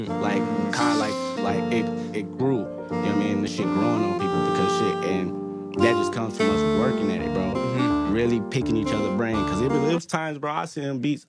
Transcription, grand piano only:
0.06 1.46 G2 soft
0.06 1.46 D3 soft
0.06 1.46 F3 soft
0.06 1.47 A#3 soft
0.06 1.47 A4 soft
1.47 2.88 G2 soft
1.47 2.89 D3 soft
1.47 2.89 F3 soft
1.47 2.89 A#3 soft
1.47 2.89 A4 medium
2.43 2.61 F5 soft
2.55 2.76 D5 soft
2.65 2.84 C5 soft
2.78 2.96 A#4 soft
2.90 4.30 G2 soft
2.90 4.31 D3 soft
2.90 3.59 F3 soft
2.90 4.32 A#3 soft
2.90 4.32 A4 medium
3.61 4.31 F3 soft
3.61 4.33 G3 soft
3.61 4.34 C4 soft
3.61 4.34 A#4 soft
4.32 5.74 G2 soft
4.32 5.02 D3 soft
4.32 5.75 F3 soft
4.32 5.76 A#3 soft
4.32 5.76 A4 medium
5.04 5.75 D3 soft
5.04 5.74 G3 soft
5.04 5.77 G4 soft
5.76 6.07 G2 medium
5.76 6.06 G3 medium
6.11 6.36 G3 soft
6.11 6.36 A#3 soft
6.11 6.36 F4 soft
6.48 6.78 D2 medium
6.83 7.07 G3 soft
6.83 7.07 A#3 soft
6.83 7.07 F4 medium
7.19 7.49 D2 medium
7.54 7.78 G3 soft
7.54 7.78 A#3 soft
7.54 7.79 F4 medium
7.89 8.20 D2 medium
7.89 8.20 D3 medium
8.23 8.49 G3 soft
8.23 8.49 A#3 soft
8.23 8.49 F4 medium
8.61 8.92 D2 medium
8.61 8.92 D3 medium
8.96 9.21 G3 soft
8.96 9.21 A#3 soft
8.96 9.21 F4 soft
9.32 9.63 D2 medium
9.32 9.63 D3 medium
9.67 9.91 G3 medium
9.67 9.92 A#3 soft
9.67 9.92 F4 medium

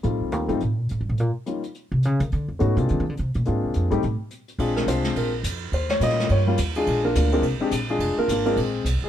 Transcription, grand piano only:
0.03 0.45 G3 soft
0.03 0.45 A3 soft
0.03 0.46 C4 soft
0.03 0.46 D#4 soft
0.03 0.46 F4 soft
0.48 0.59 G3 medium
0.48 0.59 A3 medium
0.48 0.59 C4 medium
0.48 0.59 D#4 medium
0.48 0.59 F4 medium
1.46 1.61 G3 soft
1.46 1.61 A#3 soft
1.46 1.62 C#4 soft
1.46 1.62 D#4 soft
1.46 1.62 F4 soft
2.59 2.75 A3 medium
2.59 2.75 B3 medium
2.59 2.75 C#4 medium
2.59 2.75 D#4 medium
2.59 2.75 F#4 medium
2.77 3.02 G#3 medium
2.77 3.02 A#3 medium
2.77 3.02 C4 medium
2.77 3.03 D4 medium
2.77 3.03 F4 medium
3.46 3.87 G#3 medium
3.46 3.88 A#3 soft
3.46 3.88 C4 soft
3.46 3.88 D4 soft
3.46 3.88 F4 medium
3.91 4.01 G3 medium
3.91 4.01 A3 medium
3.91 4.01 C4 medium
3.91 4.01 D#4 medium
3.91 4.02 G4 medium
4.59 4.86 G#3 medium
4.59 4.86 C4 medium
4.59 4.87 D4 medium
4.59 4.87 F4 medium
4.59 4.76 G#4 medium
4.76 4.87 A#4 medium
4.87 5.29 G#3 medium
4.87 5.30 C4 medium
4.87 5.30 D4 medium
4.87 5.30 F4 medium
4.87 5.14 C5 medium
5.17 5.33 A#4 medium
5.74 5.90 C5 medium
5.91 6.01 C#5 medium
6.01 6.43 G3 medium
6.01 6.44 A#3 medium
6.01 6.44 C#4 medium
6.01 6.44 F4 medium
6.01 6.29 D#5 medium
6.32 6.42 C#5 medium
6.47 6.57 G3 medium
6.47 6.58 A#3 medium
6.47 6.58 C#4 medium
6.47 6.58 F4 medium
6.76 7.03 G#3 medium
6.76 7.03 D4 medium
6.76 7.03 F4 medium
6.76 7.02 G#4 medium
7.05 7.15 A#3 medium
7.05 7.15 D4 medium
7.05 7.16 F4 medium
7.05 7.15 A#4 medium
7.17 7.32 A#3 medium
7.17 7.32 D4 medium
7.17 7.32 F4 medium
7.17 7.32 A#4 medium
7.32 7.43 G#3 medium
7.32 7.44 A#3 medium
7.32 7.43 C4 medium
7.32 7.43 D4 medium
7.32 7.44 F4 medium
7.32 7.44 A#4 medium
7.60 7.71 G#3 medium
7.60 7.71 C4 medium
7.60 7.71 D4 medium
7.60 7.72 G4 medium
7.90 8.16 G#3 medium
7.90 8.17 D4 medium
7.90 8.16 F4 medium
7.90 8.16 G#4 medium
8.18 8.30 A#3 medium
8.18 8.29 D4 medium
8.18 8.29 F4 medium
8.18 8.29 A#4 medium
8.31 8.44 A#3 medium
8.31 8.45 D4 medium
8.31 8.45 F4 medium
8.31 8.44 A#4 medium
8.46 8.84 G#3 medium
8.46 8.57 A#3 medium
8.46 8.84 C4 medium
8.46 8.57 D4 medium
8.46 8.57 F4 medium
8.46 8.57 A#4 medium
9.04 9.09 G#3 medium
9.04 9.09 G#4 medium

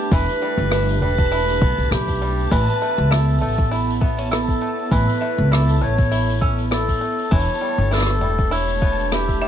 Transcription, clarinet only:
0.00 0.14 G4 medium
0.12 1.01 B4 loud
1.01 1.93 B4 loud
1.91 2.53 G4 loud
2.51 3.13 B4 loud
3.11 3.41 A4 loud
3.41 3.97 A4 medium
4.33 4.94 A4 medium
4.92 5.53 B4 loud
5.52 5.84 A4 medium
5.82 6.42 C#5 loud
6.73 7.34 A4 loud
7.32 7.95 C#5 loud
7.93 8.54 A4 loud
8.52 9.14 C#5 loud
9.13 9.48 G4 loud

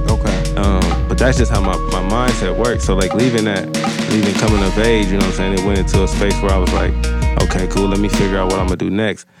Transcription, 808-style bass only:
0.00 0.62 F#1 medium
0.63 1.54 A#1 medium
1.55 2.64 D#1 loud
2.83 3.01 F#1 medium
4.48 5.56 D#1 loud
5.76 6.48 F#1 medium
6.49 7.39 A#1 medium
7.40 8.49 D#1 loud
8.68 8.74 F#1 medium

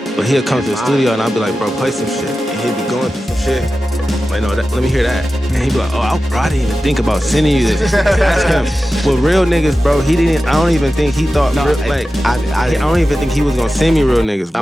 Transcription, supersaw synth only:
0.06 0.35 A#3 medium
0.06 0.34 C#4 medium
0.06 0.35 G#4 medium
0.06 0.35 C5 medium
0.06 0.35 F5 medium
0.37 0.85 A#3 medium
0.37 0.85 C#4 medium
0.37 0.85 G#4 medium
0.37 0.85 C5 medium
0.37 0.85 G#5 medium
0.86 1.15 A#3 loud
0.86 1.15 C#4 medium
0.86 1.15 G#4 medium
0.86 1.15 C5 medium
0.86 1.15 F5 loud
1.18 1.66 A#3 medium
1.18 1.66 C#4 medium
1.18 1.66 G#4 medium
1.18 1.66 C5 medium
1.18 1.66 G#5 medium
1.67 1.96 A#3 medium
1.67 1.96 C#4 medium
1.67 1.96 G#4 medium
1.67 1.96 C5 medium
1.67 1.96 F5 loud
1.98 2.06 A#3 medium
1.98 2.06 C#4 medium
1.98 2.06 G#4 medium
1.98 2.06 C5 medium
1.98 2.06 G#5 medium
2.07 2.36 A#3 loud
2.07 2.36 C#4 medium
2.07 2.36 G#4 medium
2.07 2.36 C5 medium
2.07 2.36 F5 loud
2.39 2.46 A#3 medium
2.39 2.46 C#4 medium
2.39 2.46 G#4 medium
2.39 2.46 C5 medium
2.39 2.46 G#5 medium
2.48 2.66 A#3 loud
2.48 2.66 C#4 medium
2.48 2.66 G#4 medium
2.48 2.66 C5 medium
2.48 2.66 F5 loud
2.68 2.86 A#3 loud
2.68 2.86 C#4 medium
2.68 2.86 G#4 medium
2.68 2.86 C5 medium
2.68 2.86 F5 loud
3.28 3.57 G#3 medium
3.28 3.57 C#4 medium
3.28 3.57 F4 medium
3.28 3.57 C5 medium
3.28 3.57 F5 loud
3.59 4.87 G#3 medium
3.59 4.87 C#4 medium
3.59 4.87 F4 medium
3.59 4.87 C5 medium
3.59 4.87 A#5 medium
4.89 5.18 G#3 loud
4.89 5.18 C#4 medium
4.89 5.18 F4 medium
4.89 5.18 C5 medium
4.89 5.18 F5 loud
5.20 6.48 G#3 medium
5.20 6.48 C#4 medium
5.20 6.48 F4 medium
5.20 6.48 C5 medium
5.20 6.48 A#5 medium
6.50 6.79 A#3 loud
6.50 6.79 C#4 medium
6.50 6.79 G#4 medium
6.50 6.79 C5 medium
6.50 6.79 F5 loud
6.81 8.09 A#3 medium
6.81 8.09 C#4 medium
6.81 8.09 G#4 medium
6.81 8.09 C5 medium
6.81 8.09 G#5 medium
8.11 8.40 A#3 medium
8.11 8.40 C#4 medium
8.11 8.40 G#4 medium
8.11 8.40 C5 medium
8.11 8.40 F5 loud
8.42 9.70 A#3 medium
8.42 9.70 C#4 medium
8.42 9.70 G#4 medium
8.42 9.70 C5 medium
8.42 9.70 G#5 medium
9.72 10.01 A#3 medium
9.72 10.01 D#4 medium
9.72 10.01 G4 medium
9.72 10.01 C#5 medium
9.72 10.01 F5 loud
10.04 11.31 A#3 medium
10.04 11.31 D#4 medium
10.04 11.31 G4 medium
10.04 11.31 C#5 medium
10.04 11.31 A#5 medium
11.34 11.62 A#3 medium
11.34 11.62 D#4 medium
11.34 11.62 G4 medium
11.34 11.62 C#5 medium
11.34 11.62 F5 loud
11.65 12.92 A#3 medium
11.65 12.92 D#4 medium
11.65 12.92 G4 medium
11.65 12.92 C#5 medium
11.65 12.92 A#5 medium
12.95 13.23 G#3 medium
12.95 13.23 D#4 medium
12.95 13.23 G4 medium
12.95 13.23 C5 medium
12.95 13.23 G5 loud
13.26 14.25 G#3 medium
13.26 14.25 D#4 medium
13.26 14.25 G4 medium
13.26 14.25 C5 medium
13.26 14.25 A#5 medium

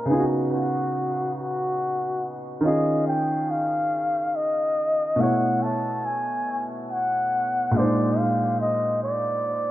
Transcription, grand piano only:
0.05 2.58 C#3 medium
0.05 2.60 B3 medium
0.10 2.61 D#4 soft
0.10 0.17 F4 soft
0.19 2.65 F#4 medium
2.61 5.14 D#3 medium
2.61 5.15 C#4 soft
2.65 5.16 F4 medium
2.65 5.17 G#4 medium
5.16 7.69 B2 medium
5.16 7.70 A3 medium
5.21 7.71 E4 medium
5.21 7.73 C#5 medium
7.71 9.71 A#2 medium
7.71 9.71 G#3 medium
7.76 7.82 D4 soft
7.76 9.71 C5 medium
7.83 9.71 D#4 medium

